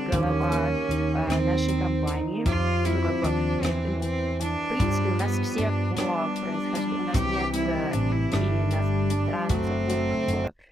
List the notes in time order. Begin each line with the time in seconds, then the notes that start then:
Already playing: D3 G3 C4 D4
0.12 D#2 D#3 A#3 C#4 G4, kick, closed hi-hat
0.50 A#3, closed hi-hat
0.89 D#2 D#3, closed hi-hat
1.27 D#2 D#3 C4, closed hi-hat
1.32 cross-stick
1.68 D#3, closed hi-hat
2.07 D#3 D#4, closed hi-hat
2.45 F2 F3 F4 G4, kick, closed hi-hat
2.85 C4 E4, closed hi-hat
3.23 D#2 F3 D4, closed hi-hat
3.61 E2 E3 C4, cross-stick, closed hi-hat
4.01 E3 C4, closed hi-hat
4.40 E3 D4, closed hi-hat
4.79 G2 F3 G3 G4, kick, closed hi-hat
5.19 G3 B3, closed hi-hat
5.57 G2 G3 D4, closed hi-hat
5.95 G3 B3 D4, cross-stick, closed hi-hat
5.99 G4
6.36 closed hi-hat
6.75 G3 D4, closed hi-hat
7.14 C2 C3 E3 G4, kick, closed hi-hat
7.53 G3 C4 E4, closed hi-hat
7.92 A1 C4 D4, closed hi-hat
8.12 E4
8.32 G1 G3 A3 D4, cross-stick, closed hi-hat
8.71 G3, closed hi-hat
9.10 G3 D4, closed hi-hat
9.49 F#1 F#3 A3 C4 F#4, kick, closed hi-hat
9.90 F#3 A3, closed hi-hat
10.28 F#1 F#3, closed hi-hat